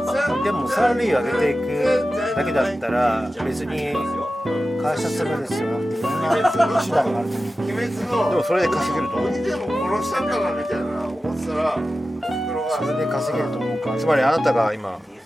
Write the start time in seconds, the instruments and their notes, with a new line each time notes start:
Already playing: reed electric piano E2 G#3 B3 D4 F#4, clean electric guitar D5
0.27 reed electric piano E2 G#3 B3 D4 F#4, clean electric guitar C#5
0.79 reed electric piano E2 G#3 B3 D4 F#4, clean electric guitar B4
1.07 clean electric guitar G#4
1.32 reed electric piano E2 G#3 B3 D4 F#4, clean electric guitar B4
1.84 reed electric piano E2 G#3 B3 D4 F#4, clean electric guitar D5
2.12 clean electric guitar E5
2.36 reed electric piano E2 G#3 B3 D4 F#4
2.88 reed electric piano E2 G#3 B3 D4 F#4
3.40 reed electric piano E2 G#3 B3 D4 F#4
3.92 reed electric piano E2 G#3 B3 D4 F#4, clean electric guitar C#5
4.45 reed electric piano A2 G3 B3 C#4 E4, clean electric guitar B4
4.97 reed electric piano A2 G3 B3 C#4 E4, clean electric guitar A4
5.25 clean electric guitar G4
5.49 reed electric piano A2 G3 B3 C#4 E4, clean electric guitar A4
6.02 reed electric piano A2 G3 B3 C#4 F#4, clean electric guitar C#5
6.30 clean electric guitar E5
6.54 reed electric piano A2 G3 B3 C#4 F#4
7.06 reed electric piano A2 G3 B3 C#4 G4
7.58 reed electric piano A2 G3 B3 C#4 G4
8.10 reed electric piano A2 G3 B3 C#4 G4, clean electric guitar D5
8.62 reed electric piano E2 G#3 B3 D4 F#4, clean electric guitar C#5
9.15 reed electric piano E2 G#3 B3 D4 F#4, clean electric guitar B4
9.67 reed electric piano E2 G#3 B3 D4 G#4, clean electric guitar C#5
10.19 reed electric piano E2 G#3 B3 D4 F#4, clean electric guitar D5
10.72 reed electric piano E2 G#3 B3 D4 F#4
11.24 reed electric piano E2 G#3 B3 D4 E4
11.76 reed electric piano E2 G#3 B3 D4 F#4
12.23 clean electric guitar F5
12.28 reed electric piano E2 G#3 B3 D4 F#4, clean electric guitar F#5
12.80 reed electric piano B2 A3 C#4 D#4 F#4, clean electric guitar D#5
13.33 reed electric piano B2 A3 C#4 D#4 F#4, clean electric guitar C#5
13.61 clean electric guitar B4
13.85 reed electric piano B2 A3 C#4 D#4 A4, clean electric guitar C#5
14.36 reed electric piano B2 A3 C#4 D#4 F#4, clean electric guitar G#5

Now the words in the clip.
でもサラリーを上げていくだけだったら別に会社勤める必要なくていろんな手段があると思う。でもそれで稼げると思う。でも殺したんかなみたいな思ってたらお袋がそれで稼げると思うか。つまりあなたが今